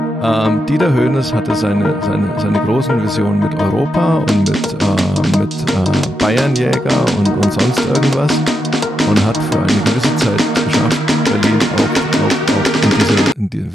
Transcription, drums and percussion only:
4.29 kick, snare, closed hi-hat
4.46 closed hi-hat
4.55 snare
4.64 kick, closed hi-hat
4.81 snare, open hi-hat
4.99 kick, snare, closed hi-hat
5.16 closed hi-hat
5.25 snare
5.34 kick, closed hi-hat
5.51 open hi-hat
5.68 kick, snare, closed hi-hat
5.86 closed hi-hat
5.95 snare
6.03 kick, closed hi-hat
6.21 snare, open hi-hat
6.38 kick, snare, closed hi-hat
6.56 closed hi-hat
6.73 kick, closed hi-hat
6.91 snare, open hi-hat
7.08 kick, snare, closed hi-hat
7.25 closed hi-hat
7.43 kick, closed hi-hat
7.60 snare, open hi-hat
7.78 kick, snare, closed hi-hat
7.95 closed hi-hat
8.04 snare
8.13 kick, closed hi-hat
8.30 snare, open hi-hat
8.47 kick, snare, closed hi-hat
8.65 closed hi-hat
8.74 snare
8.82 kick, closed hi-hat
9.00 snare, open hi-hat
9.17 kick, snare, closed hi-hat
9.35 closed hi-hat
9.52 kick, closed hi-hat
9.70 snare, open hi-hat
9.87 kick, snare, closed hi-hat
10.04 snare, closed hi-hat
10.22 kick, snare, closed hi-hat
10.39 snare, open hi-hat
10.57 kick, snare, closed hi-hat
10.74 snare, closed hi-hat
10.92 kick, snare, closed hi-hat
11.09 snare, open hi-hat
11.27 kick, snare, closed hi-hat
11.44 snare, closed hi-hat
11.61 kick, snare, closed hi-hat
11.79 snare, open hi-hat
11.96 kick, snare, closed hi-hat
12.14 snare, closed hi-hat
12.31 kick, snare, closed hi-hat
12.49 snare, open hi-hat
12.66 kick, snare, closed hi-hat
12.75 snare
12.84 snare, closed hi-hat
12.92 snare
13.01 kick, snare, closed hi-hat
13.10 snare
13.18 snare, open hi-hat
13.27 snare

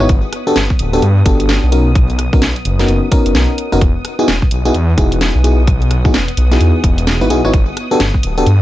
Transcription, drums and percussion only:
0.00 cross-stick
0.09 kick, closed hi-hat
0.33 cross-stick, closed hi-hat
0.56 snare, closed hi-hat
0.70 kick
0.79 closed hi-hat
0.93 closed hi-hat
1.02 closed hi-hat
1.26 kick, closed hi-hat
1.40 closed hi-hat
1.49 snare, closed hi-hat
1.72 closed hi-hat
1.95 kick, closed hi-hat
2.10 closed hi-hat
2.19 cross-stick, closed hi-hat
2.33 kick
2.42 snare, closed hi-hat
2.56 closed hi-hat
2.65 closed hi-hat
2.79 snare, closed hi-hat
2.88 closed hi-hat
3.12 kick, closed hi-hat
3.26 closed hi-hat
3.35 snare, closed hi-hat
3.58 closed hi-hat
3.72 cross-stick
3.81 kick, closed hi-hat
4.05 cross-stick, closed hi-hat
4.28 snare, closed hi-hat
4.42 kick
4.51 closed hi-hat
4.65 closed hi-hat
4.74 closed hi-hat
4.98 kick, closed hi-hat
5.12 closed hi-hat
5.21 snare, closed hi-hat
5.44 closed hi-hat
5.67 kick, closed hi-hat
5.82 closed hi-hat
5.91 cross-stick, closed hi-hat
6.05 kick
6.14 snare, closed hi-hat
6.28 closed hi-hat
6.37 closed hi-hat
6.52 snare, closed hi-hat
6.61 closed hi-hat
6.84 kick, closed hi-hat
6.98 closed hi-hat
7.07 snare, closed hi-hat
7.30 closed hi-hat
7.45 cross-stick
7.54 kick, closed hi-hat
7.77 cross-stick, closed hi-hat
8.00 snare, closed hi-hat
8.14 kick
8.23 closed hi-hat
8.38 closed hi-hat
8.46 closed hi-hat

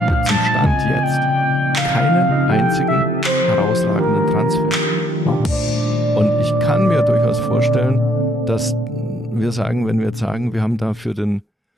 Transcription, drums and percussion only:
0.08 kick
0.28 clap
0.64 kick
1.76 clap
3.24 clap
4.72 clap
5.45 kick, crash

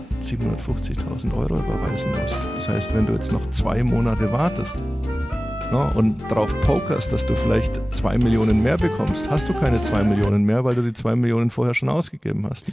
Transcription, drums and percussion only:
0.11 kick, open hi-hat
0.41 closed hi-hat
0.69 kick, open hi-hat
0.98 cross-stick, closed hi-hat
1.16 open hi-hat
1.27 kick, open hi-hat
1.57 closed hi-hat
1.85 kick, open hi-hat
2.13 cross-stick, closed hi-hat
2.31 snare, ride
2.72 closed hi-hat
2.89 open hi-hat
3.01 kick, open hi-hat
3.29 cross-stick, closed hi-hat
3.59 kick, open hi-hat
3.87 closed hi-hat
4.05 open hi-hat
4.16 kick, open hi-hat
4.45 cross-stick, closed hi-hat
4.74 kick, open hi-hat
5.03 closed hi-hat
5.20 open hi-hat
5.32 kick, open hi-hat
5.61 cross-stick, closed hi-hat
5.78 open hi-hat
5.90 kick, open hi-hat
6.19 closed hi-hat
6.48 kick, open hi-hat
6.65 kick, ride
6.95 open hi-hat
7.06 kick, open hi-hat
7.36 closed hi-hat
7.64 kick, open hi-hat
7.92 cross-stick, closed hi-hat
8.10 open hi-hat
8.21 kick, ride
8.31 snare
8.40 snare
8.50 kick, hi-hat pedal, ride
8.67 ride
8.79 kick, ride
9.07 kick, hi-hat pedal, ride
9.25 ride
9.36 kick, ride
9.65 kick, hi-hat pedal, ride
9.75 snare
9.82 snare, ride
9.94 kick, ride
10.23 kick, hi-hat pedal, ride

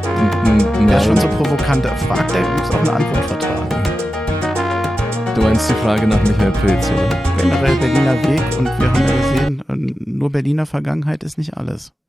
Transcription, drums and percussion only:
0.03 cowbell, low agogo, maracas
0.18 high conga, maracas
0.31 cowbell, high conga, low agogo, maracas
0.45 cowbell, low conga, low agogo, maracas
0.59 cowbell, high conga, maracas
0.74 high conga, low agogo, maracas
0.88 cowbell, high conga, low timbale, low agogo, maracas
1.02 cowbell, high conga, maracas
1.16 cowbell, low agogo, maracas
1.30 high conga, maracas
1.44 cowbell, high conga, low agogo, maracas
1.59 high conga, low agogo, maracas
1.73 cowbell, high conga, low agogo, maracas
1.87 high conga, low agogo, maracas
2.01 cowbell, high conga, low timbale, maracas
2.15 high conga, maracas
2.29 cowbell, low agogo, maracas
2.43 high conga, maracas
2.57 cowbell, high conga, low agogo, maracas
2.71 cowbell, low conga, low agogo, maracas
2.85 cowbell, high conga, maracas
3.00 high conga, low agogo, maracas
3.14 cowbell, high conga, low agogo, maracas
3.28 cowbell, maracas
3.42 cowbell, high conga, low agogo, maracas
3.56 high conga, maracas
3.70 cowbell, high conga, low agogo, maracas
3.85 high conga, low agogo, maracas
3.99 cowbell, low agogo, maracas
4.13 high conga, low agogo, maracas
4.27 cowbell, high conga, low timbale, maracas
4.41 high conga, maracas
4.55 cowbell, high conga, low agogo, maracas
4.70 high conga, maracas
4.84 cowbell, high conga, low agogo, maracas
4.97 cowbell, low conga, low agogo, maracas
5.12 cowbell, high conga, maracas
5.26 high conga, low agogo, maracas
5.40 cowbell, high conga, low timbale, low agogo, maracas
5.55 cowbell, maracas
5.68 cowbell, high conga, low agogo, maracas
5.84 high conga, maracas
5.97 cowbell, high conga, low agogo, maracas
6.11 high conga, high timbale, low agogo, maracas
6.21 high conga
6.25 cowbell, high timbale, low agogo, maracas
6.39 high conga, high timbale, low agogo, maracas
6.54 cowbell, low timbale, maracas
6.59 low conga
6.68 low conga, low timbale, maracas
6.78 low conga
6.82 cowbell, low agogo, maracas
6.97 high conga, maracas
7.10 cowbell, high conga, low agogo, maracas
7.24 cowbell, low conga, low agogo, maracas
7.39 cowbell, high conga, maracas
7.52 high conga, low agogo, maracas
7.66 cowbell, high conga, low timbale, low agogo, maracas
7.81 cowbell, maracas
7.94 cowbell, high conga, low agogo, maracas
8.09 high conga, maracas
8.22 cowbell, high conga, low agogo, maracas
8.37 high conga, low agogo, maracas
8.51 cowbell, low agogo, maracas
8.65 high conga, low agogo, maracas
8.80 cowbell, high conga, low timbale, maracas
8.94 high conga, maracas
9.07 cowbell, high conga, low agogo, maracas
9.22 high conga, maracas
9.36 cowbell, high conga, low agogo, maracas

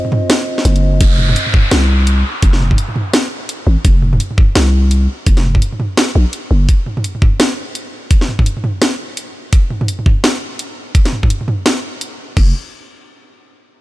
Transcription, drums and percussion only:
0.05 mid tom
0.12 mid tom
0.30 snare, closed hi-hat
0.58 snare
0.65 closed hi-hat
0.76 closed hi-hat
1.01 kick, closed hi-hat
1.18 mid tom
1.29 mid tom
1.36 closed hi-hat
1.47 mid tom
1.54 kick, mid tom
1.71 snare, closed hi-hat
2.07 closed hi-hat
2.42 kick, closed hi-hat
2.53 snare
2.60 mid tom
2.71 kick, mid tom
2.78 closed hi-hat
2.89 mid tom
2.96 mid tom
3.14 snare, closed hi-hat
3.49 closed hi-hat
3.85 kick, closed hi-hat
4.02 mid tom
4.13 mid tom
4.20 closed hi-hat
4.31 mid tom
4.38 kick, mid tom
4.55 snare, closed hi-hat
4.91 closed hi-hat
5.26 kick, closed hi-hat
5.37 snare, closed hi-hat
5.44 mid tom
5.55 kick, mid tom
5.62 closed hi-hat
5.73 mid tom
5.80 mid tom
5.97 snare, closed hi-hat
6.33 closed hi-hat
6.69 kick, closed hi-hat
6.86 mid tom
6.97 mid tom
7.04 closed hi-hat
7.15 mid tom
7.22 kick, mid tom
7.40 snare, closed hi-hat
7.75 closed hi-hat
8.11 kick, closed hi-hat
8.21 snare
8.28 mid tom
8.39 kick, mid tom
8.46 closed hi-hat
8.57 mid tom
8.64 mid tom
8.82 snare, closed hi-hat
9.17 closed hi-hat
9.53 kick, closed hi-hat
9.70 mid tom
9.81 mid tom
9.88 closed hi-hat
9.99 mid tom
10.06 kick, mid tom
10.24 snare, closed hi-hat
10.59 closed hi-hat
10.95 kick, closed hi-hat
11.05 snare, closed hi-hat
11.13 mid tom
11.23 kick, mid tom
11.30 closed hi-hat
11.41 mid tom
11.48 mid tom
11.66 snare, closed hi-hat
12.01 closed hi-hat
12.37 kick, crash

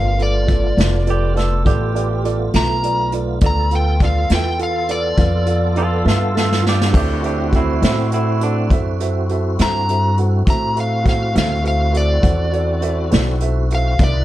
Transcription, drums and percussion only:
0.19 closed hi-hat
0.48 kick, closed hi-hat
0.78 snare, closed hi-hat
1.07 closed hi-hat
1.37 snare, closed hi-hat
1.66 kick, closed hi-hat
1.96 closed hi-hat
2.25 closed hi-hat
2.53 snare, closed hi-hat
2.83 closed hi-hat
3.12 closed hi-hat
3.41 kick, closed hi-hat
3.71 closed hi-hat
4.00 kick, snare, closed hi-hat
4.29 snare, closed hi-hat
4.59 closed hi-hat
4.89 closed hi-hat
5.18 kick, closed hi-hat
5.46 closed hi-hat
5.76 closed hi-hat
6.08 snare
6.37 snare
6.52 snare
6.67 snare
6.81 snare
6.94 kick, closed hi-hat, crash
7.24 closed hi-hat
7.53 kick, closed hi-hat
7.82 snare, closed hi-hat
8.12 closed hi-hat
8.41 closed hi-hat
8.70 kick, closed hi-hat
9.00 closed hi-hat
9.29 closed hi-hat
9.59 snare, closed hi-hat
9.89 closed hi-hat
10.18 closed hi-hat
10.47 kick, closed hi-hat
10.77 closed hi-hat
11.05 kick, snare, closed hi-hat
11.35 snare, closed hi-hat
11.65 closed hi-hat
11.94 closed hi-hat
12.23 kick, closed hi-hat
12.53 closed hi-hat
12.82 closed hi-hat
13.11 snare, closed hi-hat
13.40 closed hi-hat
13.70 closed hi-hat
13.99 kick, closed hi-hat

